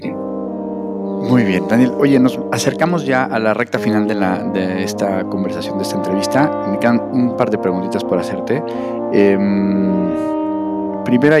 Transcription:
<<
  \new Staff \with { instrumentName = "French horn" } { \time 4/4 \key ees \major \tempo 4 = 64 bes'4 bes'2~ bes'8 r8 | c''4 c''4 c''2 | d''4 d''4 d''4. r8 | }
  \new Staff \with { instrumentName = "French horn" } { \time 4/4 \key ees \major ees'4 ees'2~ ees'8 r8 | ees'4 ees'4 f'2 | f'4 f'4 g'4. r8 | }
  \new Staff \with { instrumentName = "French horn" } { \time 4/4 \key ees \major c'8 bes8 g2~ g8 r8 | aes8 bes8 aes16 bes16 c'8 d'4. c'8 | bes8 c'8 bes16 c'16 d'8 ees'4. d'8 | }
  \new Staff \with { instrumentName = "French horn" } { \clef bass \time 4/4 \key ees \major g,2.~ g,8 r8 | aes,2 aes,2 | bes,2 bes,8 r8 g,4 | }
>>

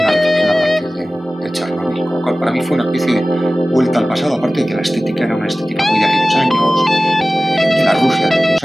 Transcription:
<<
  \new Staff \with { instrumentName = "Lead electric guitar" } { \time 12/8 \key f \lydian \tempo 4. = 56 ees''4 r1 r4 | r2 a''4 c'''8 a''8 g''8 e''8 g''8 e''8 | }
  \new Staff \with { instrumentName = "Tonewheel organ" } { \time 12/8 \key f \lydian <f c' ees' g' a'>1. | <ees f a c' g'>1. | }
>>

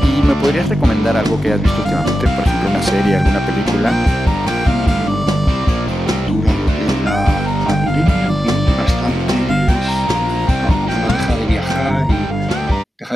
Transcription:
<<
  \new Staff \with { instrumentName = "Harmonica" } { \time 4/4 \key g \minor \tempo 4 = 149 d''4 r2. | d''8 f''8 d''8 f''8 g''8 f''8 g''4~ | g''4 r8 g''4 bes''8 g''8 f''8 | f''8 d''2 r4. |
r4. g''4 bes''8 g''8 f''8 | f''8 d''2 r4 f''8 | g''8 bes''4. g''8 bes''8 g''8 g''8 | r4 g''8 bes''8 g''8 f''8 g''8 bes''8 | }
  \new Staff \with { instrumentName = "Distorted electric guitar" } { \clef bass \time 4/4 \key g \minor <g, d g>8 <d a d'>8 <c g c'>8 <g, d>8 <g, d g>4 <g, d>8 <g, d>8 | <g, d g>8 <g, d>8 <g, d>8 <c g c'>8 <bes, f bes>8 <f, c f>8 <c g c'>8 <g, d>8 | <c g c'>4 <bes, f bes>4 <c g c'>8 <g, d g>8 <bes, f bes>8 <c g c'>8 | <g, d g>8 <g, d>8 <g, d>8 <c g c'>8 <bes, f bes>8 <f, c f>8 <c g c'>8 <g, d>8 |
<g, d g>8 <d a d'>8 <c g c'>8 <g, d>8 <g, d g>4 <g, d>8 <g, d>8 | <g, d g>8 <g, d>8 <g, d>8 <c g c'>8 <bes, f bes>8 <f, c f>8 <c g c'>8 <g, d>8 | <c g c'>4 <bes, f bes>4 <c g c'>8 <g, d g>8 <bes, f bes>8 <c g c'>8 | <g, d g>8 <f, c f>4 <g, d>8 <g, d g>8 <g, d>8 <d a d'>8 <g d' g'>8 | }
  \new Staff \with { instrumentName = "Fingered electric bass" } { \clef bass \time 4/4 \key g \minor g,,8 d,8 c,8 g,,8 g,,4 g,,8 g,,8 | g,,8 g,,8 g,,8 c,8 bes,,8 f,,8 c,8 g,,8 | c,4 bes,,4 c,8 g,,8 bes,,8 c,8 | g,,8 g,,8 g,,8 c,8 bes,,8 f,,8 c,8 g,,8 |
g,,8 d,8 c,8 g,,8 g,,4 g,,8 g,,8 | g,,8 g,,8 g,,8 c,8 bes,,8 f,,8 c,8 g,,8 | c,4 bes,,4 c,8 g,,8 bes,,8 c,8 | g,,8 f,,4 g,,8 g,,8 g,,8 d,8 g,8 | }
  \new DrumStaff \with { instrumentName = "Drums" } \drummode { \time 4/4 <cymc bd>8 <cymc bd>8 <cymc sn>8 cymc8 <cymc bd>8 cymc8 <cymc sn>16 sn16 cymc8 | <cymc bd>8 cymc8 <cymc sn>8 <cymc bd>8 <cymc bd>8 cymc8 <cymc sn>8 cymc8 | <cymc bd>8 cymc8 <cymc sn>8 cymc8 <cymc bd>8 <cymc bd>8 <cymc sn>8 <cymc bd>8 | <cymc bd>8 cymc8 <cymc sn>8 <cymc bd>8 <cymc bd>8 cymc8 <cymc sn>8 cymc8 |
<cymc bd>8 <cymc bd>8 <cymc sn>8 cymc8 <cymc bd>8 cymc16 sn16 <cymc sn>8 cymc8 | <cymc bd>8 cymc8 <cymc sn>8 <cymc bd>8 <cymc bd>8 cymc16 sn16 <cymc sn>16 sn16 cymc8 | <cymc bd>8 cymc8 <cymc sn>8 cymc8 <cymc bd>8 <cymc bd>8 sn8 toml16 tomfh16 | <cymc bd>8 bd8 <hho sn>4 <hho bd>8. sn16 <hho sn>8 bd8 | }
>>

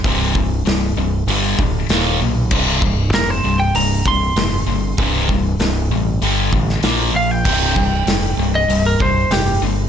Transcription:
<<
  \new Staff \with { instrumentName = "Lead electric guitar" } { \time 4/4 \key g \dorian \tempo 4 = 97 c'''4. r2 r8 | r4 bes'16 c''8 g''16 bes''8 c'''4.~ | c'''4. r2 f''16 g''16~ | g''4.~ g''16 ees''8 bes'16 c''8 g'8 r8 | }
  \new Staff \with { instrumentName = "Distorted electric guitar" } { \clef bass \time 4/4 \key g \dorian <c, g, c>8 <c, g,>8 <c, g,>8 <c, g,>8 <g, d g>8 <g, d>8 <ees, bes, ees>8 <ees, bes,>8 | <c, g, c>8 <c, g,>8 <c, g,>8 <c, g,>8 <c, g,>8 <c, g,>8 <c, g,>8 <c, g,>8 | <c, g, c>8 <c, g,>8 <c, g,>8 <c, g,>8 <g, d g>8 <g, d>8 <bes, f bes>8 <bes, f>8 | <c, g, c>8 <c, g,>8 <c, g,>8 <c, g,>8 <c, g,>8 <c, g,>8 <c, g,>8 <c, g,>8 | }
  \new Staff \with { instrumentName = "Distorted electric guitar" } { \clef bass \time 4/4 \key g \dorian <c, g, c>8 <c, g,>8 <c, g,>8 <c, g,>8 <g, d g>8 <g, d>8 <ees, bes, ees>8 <ees, bes,>8 | <c, g, c>8 <c, g,>8 <c, g,>8 <c, g,>8 <c, g,>8 <c, g,>8 <c, g,>8 <c, g,>8 | <c, g, c>8 <c, g,>8 <c, g,>8 <c, g,>8 <g, d g>8 <g, d>8 <bes, f bes>8 <bes, f>8 | <c, g, c>8 <c, g,>8 <c, g,>8 <c, g,>8 <c, g,>8 <c, g,>8 <c, g,>8 <c, g,>8 | }
  \new Staff \with { instrumentName = "Fingered electric bass" } { \clef bass \time 4/4 \key g \dorian c,,4 c,,8 c,,8 g,,8 d,,8 ees,,8 b,,8 | c,,4 f,,8 c,,8 c,,8 c,,8 f,,8 g,,8 | c,,4 c,,8 a,,8 g,,8 a,,8 bes,,8 bes,,8 | c,,4 f,,8 c,,8 c,,8 c,,8 f,,8 g,,8 | }
  \new DrumStaff \with { instrumentName = "Drums" } \drummode { \time 4/4 <hho bd>8 bd8 <hho sn>4 hho8 bd8 <hho sn>4 | <cymc bd>8 bd8 <hho sn>4 hho8 bd8 <hho sn>4 | <hho bd>8 bd8 <hho sn>4 hho8 bd16 sn16 <hho sn>4 | <cymc bd>8 bd8 <hho sn>4 hho8 bd8 <hho sn>4 | }
>>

